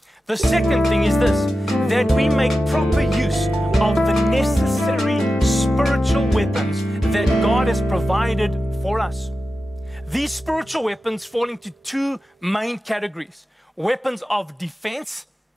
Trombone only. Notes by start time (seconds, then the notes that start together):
0.65 E4
1.07 D4
1.70 C4
1.90 A3
3.97 E4
4.38 D4
4.57 C4
4.79 E4
5.00 D4
5.22 C4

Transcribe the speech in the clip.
The second thing is this that we make proper use of the necessary spiritual weapons that God has provided for us. These spiritual weapons fall into two main categories weapons of defense